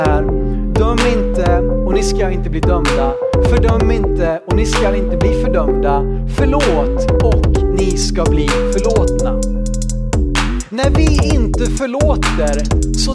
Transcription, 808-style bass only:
\new Staff \with { instrumentName = "808-style bass" } { \clef bass \time 4/4 \key e \phrygian \tempo 4 = 128 e,,8 e,,4 e,,4. e,,4~ | e,,4. e,,8. g,,16 r8 e,,16 g,,16 e,,16 b,,16 | f,,8 f,,8 r8 f,,4. f,,4~ | f,,4. f,,4 a,,16 f,,16 f,,16 f,,16 f,,16 f,,16 |
e,,8 e,,4 e,,4. e,,4~ | e,,4. e,,8. g,,16 r8 e,,16 g,,16 e,,16 b,,16 | f,,8 f,,8 r8 f,,4. f,,4 | }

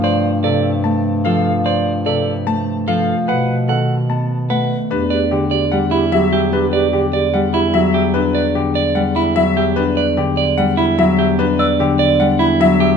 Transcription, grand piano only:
\new Staff \with { instrumentName = "Grand piano" } { \time 4/4 \key f \lydian \tempo 4 = 148 c''8 r8 a'8 r8 a''8 r8 f''8 r8 | c''8 r8 a'8 r8 a''8 r8 f''8 r8 | b'8 r8 a'8 r8 a''8 r8 fis''8 r8 | \key e \minor b'8 r8 g'8 r8 fis''8 r8 e''8 r8 |
b'8 r8 g'8 r8 fis''8 r8 e''8 r8 | b'8 r8 g'8 r8 fis''8 r8 e''8 r8 | b'8 r8 g'8 r8 fis''8 r8 e''8 r8 | b'8 r8 g'8 r8 fis''8 r8 e''8 r8 | }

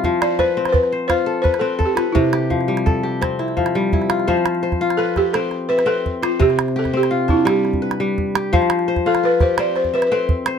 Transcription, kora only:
\new Staff \with { instrumentName = "Kora" } { \time 12/8 \key f \lydian \tempo 4. = 113 << { <e' f'>8 c''8 b'4. c''4 a'8 b'4 a'8 b'8~ | b'8 g'8 f4 a'8 g'4 e'8 f4 e'8 f'8 | c''4 c''4 b'8 g'4. e''4. c''8~ | c''8 r8 g'4 f'8 d'4. b'4. g'8 |
c''4 c''4 b'8 g'4. e''4. c''8 | } \\ { f4 r8 c'4 r8 f'4 r8 c'4 r8 | c4 r8 g4 r8 c'4 r8 g4 r8 | f4 r8 f'4 r8 c'4 r8 c'4 r8 | c4 r8 c'4 r8 g4 r8 g4 r8 |
f4 r8 f'4 r8 c'4 r8 c'4 r8 | } >> }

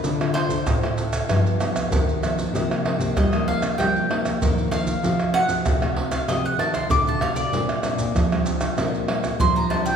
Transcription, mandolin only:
\new Staff \with { instrumentName = "Mandolin" } { \time 4/4 \key c \dorian \tempo 4 = 96 b'8 c''8 r2. | r4 ees''8 f''8 g''4. f''8~ | f''8 ges''8 r8. f''16 ees''16 ges''16 a''16 c'''16 d'''16 a''16 f''16 d''16~ | d''4~ d''16 r4. r16 c'''16 bes''16 a''16 g''16 | }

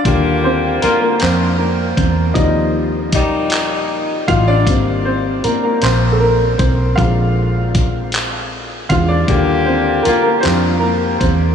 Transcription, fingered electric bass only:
\new Staff \with { instrumentName = "Fingered electric bass" } { \clef bass \time 6/8 \key ees \major \tempo 4. = 52 ees,4 r8 f,4 fes,8 | ees,2~ ees,8 a,,8 | aes,,4 r8 bes,,4 ces,8 | bes,,2~ bes,,8 fes,8 |
ees,4 r8 f,4 fes,8 | }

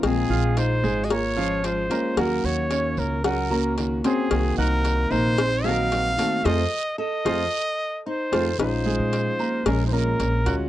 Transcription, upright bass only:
\new Staff \with { instrumentName = "Upright bass" } { \clef bass \time 4/4 \key bes \minor \tempo 4 = 112 bes,,8 bes,,4 aes,,2 r8 | ees,8 ees,4 des,2 r8 | c,8 c,4 bes,,2 r8 | f,8 r4 f,8 r4. f,8 |
bes,,8. bes,8 r8. bes,,4 bes,,8 d,8 | }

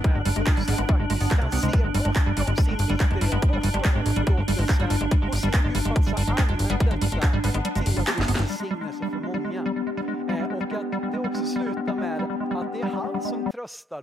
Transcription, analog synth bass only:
\new Staff \with { instrumentName = "Analog synth bass" } { \clef bass \time 4/4 \key g \major \tempo 4 = 142 r16 g,,16 g,,16 g,,16 r16 aes,,16 aes,,16 aes,,16 r16 g,,16 g,,16 g,,16 r16 c,16 c,16 c,16 | r16 g,,16 g,,16 g,,16 r16 g,,16 g,,16 g,,16 r16 g,,16 g,,16 g,,16 r16 f,,16 g,,16 g,,16 | r16 g,,16 g,,16 g,,16 r16 aes,,16 aes,,16 aes,,16 r16 g,,16 g,,16 g,,16 r16 g,,16 g,,16 g,,16 | r16 g,,16 g,,16 g,,16 r16 g,,16 g,,16 g,,16 r16 g,,16 g,,16 g,,16 r16 f,,16 g,,16 g,,16 |
r16 g,,16 g,,16 g,,16 r16 aes,,16 aes,,16 aes,,16 r16 g,,16 g,,16 g,,16 r16 g,,16 g,,16 g,,16 | r1 | r1 | r1 | }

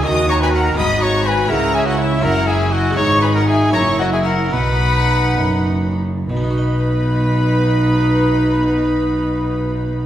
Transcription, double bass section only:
\new Staff \with { instrumentName = "Double bass section" } { \clef bass \time 6/8 \key b \major \tempo 4. = 73 dis,4. gis,,4. | cis,4. fis,,4. | gis,,4. fis,,4. | b,,4. fis,,4. |
b,,2.~ | b,,2. | }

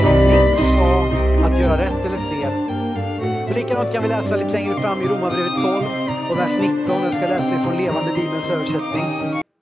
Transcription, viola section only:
\new Staff \with { instrumentName = "Viola section" } { \time 3/4 \key c \minor \tempo 4 = 115 ees'8 ees'8 ees'8 ees'8 ees'8 ees'8 | \key g \minor bes8 d'8 bes8 d'8 bes8 d'8 | a8 c'8 a8 c'8 g8 bes8 | c'8 ees'8 c'8 ees'8 c'8 ees'8 |
b8 d'8 b8 d'8 c'8 ees'8 | \key c \minor c'8 ees'8 c'8 ees'8 ees'8 des'8 | }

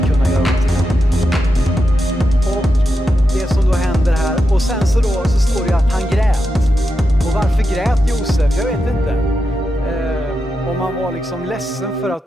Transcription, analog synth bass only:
\new Staff \with { instrumentName = "Analog synth bass" } { \clef bass \time 4/4 \key c \minor \tempo 4 = 138 r8 f,16 f,16 r8 f,16 f,16 r8 f,16 ees,16 r8 f,,16 f,16 | r1 | r1 | r1 |
r1 | r1 | r1 | }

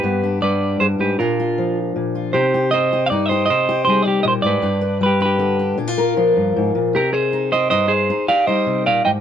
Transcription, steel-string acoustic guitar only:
\new Staff \with { instrumentName = "Steel-string acoustic guitar" } { \time 12/8 \key c \minor \tempo 4. = 104 << { <b g'>8 d'2~ d'8 d'8 f'4 r4 f'8 | ees'8 g'8 ees'8 g'8 ees'8 g'8 ees'8 g'8 ees'2 | d'8 b'4 d'8 d'8 d'8 d'16 f'16 bes'8 f'2 | ees'4 ees'8 g'8 ees'4 ees'8 g'8 ees'2 | } \\ { g,4 g4 g,8 aes,8 bes,4 f4 bes,4 | c2 g,4 c4 g8 c8 bes,8 aes,8 | g,4 g4 d4 bes,4 f8 g,8 aes,8 bes,8 | c2 g,4 r4 g8 c8 bes,8 aes,8 | } >> }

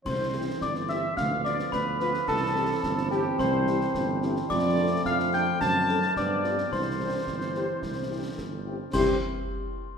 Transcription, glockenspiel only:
\new Staff \with { instrumentName = "Glockenspiel" } { \time 2/4 \key c \major \tempo 4 = 108 c'''4 d'''8 e'''8 | f'''8 d'''8 b''8 b''8 | a''4. g''8 | c'''4. r8 |
d'''4 f'''8 g'''8 | a'''4 d'''4 | c'''2~ | c'''4 r4 |
c'''8 r4. | }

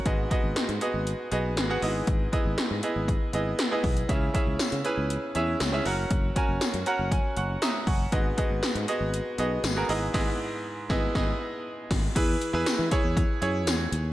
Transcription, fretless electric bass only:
\new Staff \with { instrumentName = "Fretless electric bass" } { \clef bass \time 4/4 \key e \lydian \tempo 4 = 119 gis,,8 r16 gis,,16 r16 gis,16 r16 gis,,8 r16 b,,8 gis,,8 gis,,8 | gis,,8 r16 gis,,16 r16 gis,16 r16 gis,,8 r16 gis,,8 r8 b,,8 | cis,8 r16 cis,16 r16 cis16 r16 cis,8 r16 e,8 cis,8 fis,,8 | fis,,8 r16 fis,,16 r16 fis,16 r16 fis,,8 r16 fis,,8 r8 fis,,8 |
gis,,8 r16 gis,,16 r16 gis,16 r16 gis,,8 r16 b,,8 gis,,8 gis,,8 | gis,,8 r4 gis,,8 gis,,8 r4 gis,,8 | e,8 r16 e,16 r16 e16 r16 e,8 r16 fis,8 e,8 dis,8 | }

